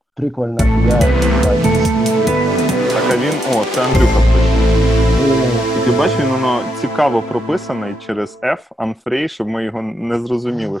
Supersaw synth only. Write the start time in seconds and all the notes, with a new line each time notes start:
0.59 C3 E3 A3
2.27 D3 G3 B3
3.95 A2 A3 C4 E4